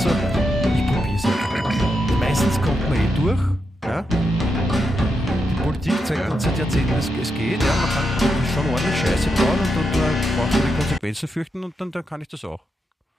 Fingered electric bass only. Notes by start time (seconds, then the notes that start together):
0.05 B0
0.34 D1
0.64 B0
0.93 B0
1.80 A1
2.09 B0
2.37 B0
2.67 D1
2.96 B0
3.24 B0
4.11 A1
4.40 B0
4.70 B0
4.99 D1
5.27 B0
5.56 B0
6.44 A1
6.74 B0
7.61 B0
8.16 E1
9.06 D1
9.33 B0
9.94 B0
10.50 E1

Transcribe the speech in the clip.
so, ich probiere es einfach mal. Meistens kommt man eh durch, ja. Die Politik zeigt Ja. uns seit Jahrzehnten, es, es geht, ja, man kann schon ordentlich Scheiße bauen und, und man braucht keine Konsequenzen fürchten und dann, dann kann ich das auch.